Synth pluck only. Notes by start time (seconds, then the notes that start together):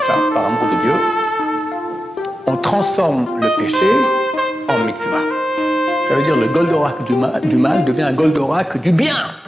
0.16 D#4
0.61 D#4
0.92 F4
1.39 D#4
1.72 F4
2.17 G4
2.47 F4
2.79 G4
3.26 F4
3.57 D#4
4.03 G4
4.34 D#4
4.81 F4
5.12 D#4
5.58 D#4
5.88 F4
6.36 D#4
6.67 F4
7.12 G4
7.43 D#4
7.74 F4
8.22 D#4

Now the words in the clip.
ça, par amour de Dieu, on transforme le péché en mitzvah. Ça veut dire le Goldorak du mal, devient un Goldorak du bien.